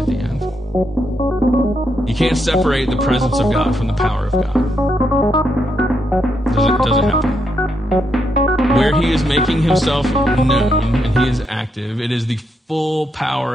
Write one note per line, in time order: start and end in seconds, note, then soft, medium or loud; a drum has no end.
0.00 5.20 G#1 medium
0.08 snare soft
0.08 closed hi-hat medium
0.30 closed hi-hat medium
0.41 0.49 F#4 medium
0.52 closed hi-hat medium
0.74 0.83 F#3 medium
0.74 closed hi-hat medium
0.97 snare soft
0.97 closed hi-hat medium
1.19 1.30 C#4 medium
1.19 closed hi-hat medium
1.31 1.39 F#4 medium
1.42 1.47 C4 medium
1.42 snare medium
1.42 closed hi-hat medium
1.47 snare medium
1.47 closed hi-hat medium
1.53 1.63 C#4 medium
1.53 snare medium
1.53 closed hi-hat medium
1.59 snare medium
1.59 closed hi-hat medium
1.64 1.73 G#3 loud
1.64 closed hi-hat medium
1.76 1.84 D#4 medium
1.76 closed hi-hat soft
1.87 snare soft
1.87 closed hi-hat medium
1.98 snare soft
2.09 closed hi-hat medium
2.21 2.28 F#4 medium
2.21 snare soft
2.32 snare soft
2.32 closed hi-hat medium
2.54 2.62 F#3 medium
2.54 closed hi-hat medium
2.65 snare soft
2.76 closed hi-hat medium
2.88 snare soft
2.99 3.09 C#4 medium
2.99 open hi-hat medium
3.10 3.18 F#4 medium
3.10 snare soft
3.21 3.26 C4 medium
3.21 closed hi-hat medium
3.32 3.42 C#4 medium
3.44 3.52 G#3 loud
3.44 closed hi-hat medium
3.55 3.63 D#4 medium
3.66 snare medium
3.66 closed hi-hat medium
3.88 closed hi-hat medium
4.00 4.08 F#4 medium
4.11 closed hi-hat medium
4.33 4.41 F#3 medium
4.33 closed hi-hat medium
4.55 snare loud
4.55 closed hi-hat medium
4.78 4.88 C#4 medium
4.78 closed hi-hat medium
4.89 4.97 F#4 medium
5.00 5.05 C4 medium
5.00 snare soft
5.00 closed hi-hat medium
5.11 5.21 C#4 medium
5.22 11.45 G#1 medium
5.22 5.31 G#3 medium
5.22 closed hi-hat medium
5.34 5.42 D#4 medium
5.34 closed hi-hat soft
5.45 snare soft
5.45 closed hi-hat medium
5.57 snare soft
5.68 closed hi-hat medium
5.79 5.87 F#4 medium
5.79 snare soft
5.90 snare soft
5.90 closed hi-hat medium
6.12 6.20 F#3 medium
6.12 closed hi-hat medium
6.24 snare soft
6.35 closed hi-hat medium
6.46 snare soft
6.57 6.67 C#4 medium
6.57 open hi-hat medium
6.68 6.76 F#4 medium
6.68 snare medium
6.79 6.84 C4 medium
6.79 closed hi-hat medium
6.91 7.01 C#4 medium
7.02 7.10 G#3 loud
7.02 closed hi-hat medium
7.13 7.21 D#4 medium
7.24 snare soft
7.24 closed hi-hat medium
7.46 closed hi-hat medium
7.58 7.66 F#4 medium
7.69 closed hi-hat medium
7.91 8.00 F#3 medium
7.91 closed hi-hat medium
8.14 snare medium
8.14 closed hi-hat medium
8.36 8.46 C#4 medium
8.36 closed hi-hat medium
8.48 8.56 F#4 medium
8.58 8.63 C4 medium
8.58 snare medium
8.58 closed hi-hat medium
8.64 snare medium
8.64 closed hi-hat medium
8.70 8.80 C#4 medium
8.70 snare medium
8.70 closed hi-hat medium
8.76 snare medium
8.76 closed hi-hat medium
8.80 8.89 G#3 loud
8.80 closed hi-hat medium
8.92 9.00 D#4 medium
8.92 closed hi-hat soft
9.03 snare soft
9.03 closed hi-hat medium
9.15 snare soft
9.26 closed hi-hat medium
9.37 9.45 F#4 medium
9.37 snare soft
9.48 snare soft
9.48 closed hi-hat medium
9.70 9.79 F#3 medium
9.70 closed hi-hat medium
9.82 snare soft
9.93 closed hi-hat medium
10.04 snare soft
10.15 10.25 C#4 medium
10.15 open hi-hat medium
10.27 10.35 F#4 medium
10.27 snare medium
10.38 10.43 C4 medium
10.38 closed hi-hat medium
10.49 10.59 C#4 medium
10.60 10.68 G#3 medium
10.60 closed hi-hat medium
10.71 10.79 D#4 medium
10.82 closed hi-hat medium
10.94 snare soft
11.05 closed hi-hat medium
11.16 11.24 F#4 medium
11.16 snare soft
11.27 closed hi-hat medium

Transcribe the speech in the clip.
at the end. You can't separate the presence of God from the power of God. It doesn't, it doesn't happen. Where he is making himself known and he is active, it is the full power